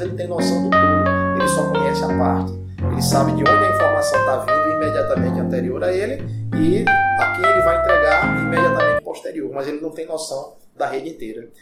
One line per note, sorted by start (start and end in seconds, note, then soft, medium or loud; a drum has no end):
0.05 0.70 G#1 loud
0.38 2.08 F#3 medium
0.38 2.08 A#3 medium
0.38 2.09 C#4 medium
0.72 1.27 F#1 medium
0.72 1.05 D#5 loud
1.06 1.42 C#5 medium
1.30 muted upright bass stroke soft
1.40 2.06 D#2 loud
1.40 1.73 C5 medium
1.75 2.39 A#4 medium
2.09 2.75 F#1 medium
2.09 2.40 F#3 soft
2.09 2.40 A#3 soft
2.09 2.40 C#4 medium
2.78 3.43 F1 loud
3.11 3.61 G3 medium
3.11 3.61 A#3 medium
3.11 3.62 D#4 medium
3.46 4.00 G1 medium
3.46 3.81 D#5 loud
3.80 4.15 D5 medium
4.03 muted upright bass stroke soft
4.14 4.68 G#1 loud
4.14 4.29 C5 loud
4.48 5.12 D#5 medium
4.71 muted upright bass stroke soft
4.83 5.15 G#1 loud
5.15 6.15 G1 medium
5.15 5.65 F3 medium
5.15 5.66 A3 medium
5.15 5.66 C4 medium
6.19 6.73 A1 medium
6.53 6.83 F3 soft
6.53 6.83 A3 soft
6.53 6.84 C4 medium
6.75 muted upright bass stroke soft
6.87 7.52 G1 loud
6.87 7.22 G5 loud
7.21 7.42 F5 medium
7.44 7.91 E5 loud
7.55 8.20 B1 medium
7.89 8.12 D5 loud
8.12 8.54 F5 loud
8.22 8.88 A#1 loud
8.22 8.72 D#3 medium
8.22 8.72 G#3 soft
8.22 8.73 C4 medium
8.57 8.80 C5 medium
8.80 8.99 D5 medium
8.91 8.99 D2 medium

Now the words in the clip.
ele tem noção do todo, ele só conhece a parte. Ele sabe de onde a informação está vindo imediatamente anterior a ele e a quem ele vai entregar imediatamente posterior, mas ele não tem noção da rede inteira.